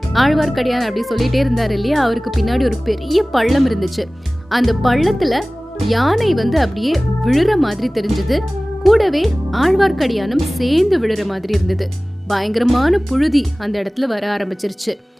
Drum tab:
HH |xxxxxxxxxxxx|xxxxxxxxxxxx|xxxxxxxxxxxx|
SD |---o-----o--|---o-o---o--|---o-o---o--|
BD |o-----o----o|o----oo----o|o-----o----o|